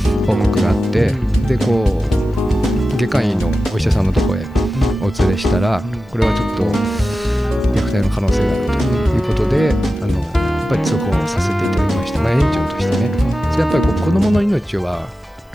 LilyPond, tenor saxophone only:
\new Staff \with { instrumentName = "Tenor saxophone" } { \time 4/4 \key gis \dorian \tempo 4 = 116 r1 | r1 | r1 | dis'8. b16 ais8 gis2 r8 |
b8. ais16 gis8 fis2 r8 | eis'8. cis'16 b8 ais8 eis'8. dis'16 cis'8 ais8 | dis'8. b8. cis'16 dis'4.~ dis'16 r8 | }